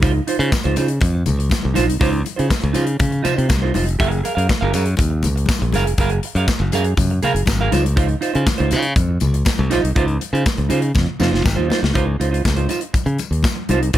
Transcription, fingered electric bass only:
0.00 0.19 C#2 medium
0.39 0.50 C#3 loud
0.65 0.75 C#2 loud
0.78 0.98 C#3 loud
1.02 1.22 F2 loud
1.28 1.48 C#2 medium
1.65 1.75 C2 loud
1.78 1.87 A#1 loud
1.90 2.00 C2 medium
2.01 2.22 C#2 loud
2.39 2.49 C#3 medium
2.64 2.74 C#2 loud
2.76 2.96 C#3 loud
3.00 3.21 C#3 loud
3.38 3.48 C3 medium
3.50 3.71 C2 medium
3.75 3.96 F1 medium
4.00 4.21 F#1 loud
4.37 4.47 F#2 medium
4.62 4.72 F#1 loud
4.74 4.95 F#2 loud
4.99 5.26 D#2 medium
5.25 5.45 C#2 medium
5.62 5.72 A#1 medium
5.74 5.86 F#1 loud
5.86 5.96 F1 medium
5.98 6.19 F#1 loud
6.35 6.46 F#2 loud
6.60 6.70 F#1 loud
6.72 6.93 F#2 loud
6.98 7.18 F#2 medium
7.34 7.45 F#1 medium
7.47 7.68 G#1 medium
7.72 8.14 C#2 loud
8.35 8.45 C#3 medium
8.60 8.74 C#2 loud
8.72 8.93 C#3 loud
8.96 9.17 F2 medium
9.22 9.42 C#2 medium
9.59 9.71 C2 loud
9.71 9.82 A#1 loud
9.84 9.94 C2 medium
9.96 10.17 C#2 loud
10.33 10.43 C#3 medium
10.58 10.69 C#2 loud
10.70 10.91 C#3 medium
10.96 11.06 F2 medium
11.20 11.31 F2 loud
11.33 11.43 F1 medium
11.45 11.56 G#1 loud
11.58 11.68 D#2 loud
11.83 11.93 C#2 medium
11.96 12.16 C#2 loud
12.20 12.41 C#2 medium
12.45 12.66 C#2 medium
12.94 muted fingered electric bass stroke soft
13.06 13.17 C#3 loud
13.31 13.42 D#2 medium
13.69 13.90 C2 medium
13.94 13.98 C#2 loud

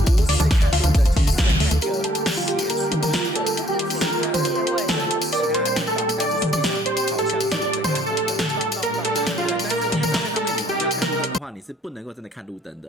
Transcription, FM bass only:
0.18 0.25 D2 medium
0.29 0.36 D2 loud
0.40 0.47 D2 medium
0.62 0.69 D2 medium
0.73 0.80 D2 loud
0.84 0.91 D2 medium
1.06 1.13 D1 medium
1.16 1.24 D2 loud
1.27 1.35 D1 medium
1.49 1.57 C2 medium
1.60 1.68 D2 loud
1.71 1.79 D2 medium

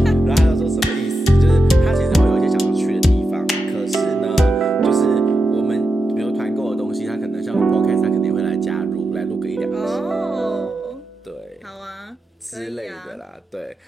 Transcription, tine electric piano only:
0.00 2.10 A3 medium
0.00 2.11 C4 medium
0.00 2.12 D4 medium
0.00 2.13 F4 medium
0.00 1.25 G4 medium
1.27 1.48 G4 medium
1.50 1.70 A4 medium
1.71 1.92 C5 medium
1.93 2.35 D5 medium
2.12 4.76 G3 medium
2.12 4.77 B3 medium
2.12 4.78 D4 medium
2.17 4.79 E4 medium
2.17 3.91 F#4 medium
3.94 4.36 G4 medium
3.94 4.35 E5 medium
4.39 4.60 B4 medium
4.39 4.80 G5 medium
4.61 5.03 E5 medium
4.79 7.51 A3 medium
4.79 7.52 C4 medium
4.79 7.53 D4 medium
4.85 7.54 F4 medium
4.85 7.54 G4 medium
7.54 10.58 G3 medium
7.54 10.59 B3 medium
7.54 10.60 D4 medium
7.59 10.61 E4 medium
7.59 10.62 F#4 medium
9.57 9.81 B4 soft
9.84 10.08 D5 soft
10.11 10.36 E5 soft
10.38 10.90 B4 soft

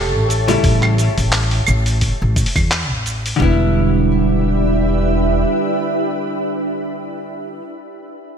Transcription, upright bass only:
0.00 0.15 E1 medium
0.15 0.55 A1 medium
0.64 1.06 A1 loud
1.18 1.58 A1 loud
1.68 2.10 A1 loud
2.22 2.41 A1 loud
2.56 2.91 E2 medium
2.91 3.31 A1 medium
3.40 5.43 E1 loud

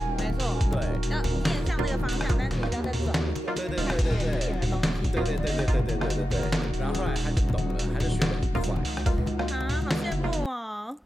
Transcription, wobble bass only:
0.00 0.59 D#1 loud
0.61 1.44 D#1 medium
1.45 2.07 D#1 loud
2.09 2.71 D#1 medium
2.72 3.34 D#2 loud
3.78 3.97 D#1 loud
3.99 4.82 D#1 loud
4.83 5.45 D#1 loud
5.47 6.72 F#1 loud
6.73 7.35 D#1 loud
7.37 8.20 D#1 medium
8.21 8.83 D#1 loud
8.85 10.10 C#2 loud
10.12 10.46 F#1 loud

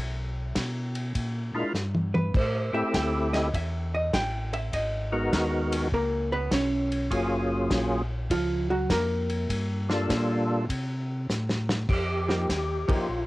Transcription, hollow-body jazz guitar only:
2.14 2.34 B4 medium
2.37 2.74 C5 medium
2.74 2.94 E5 medium
2.95 3.33 G5 medium
3.33 3.53 D#5 medium
3.55 3.93 E5 medium
3.94 4.13 D#5 medium
4.14 4.52 G5 loud
4.54 4.73 E5 medium
4.74 5.29 D#5 medium
5.94 6.31 A#3 medium
5.94 6.31 A#4 medium
6.32 6.52 B3 medium
6.32 6.51 B4 loud
6.53 7.48 C#4 medium
6.53 7.48 C#5 medium
8.31 8.70 F3 medium
8.31 8.69 F4 medium
8.70 8.90 F#3 medium
8.70 8.90 F#4 medium
8.91 9.86 A#3 medium
8.91 9.86 A#4 medium
12.28 12.46 F3 soft
12.28 12.46 A#3 soft
12.28 12.47 D#4 medium
12.28 12.47 G4 soft
12.88 13.06 F3 medium
12.88 13.06 A#3 medium
12.88 13.06 D#4 medium
12.88 13.06 G4 medium

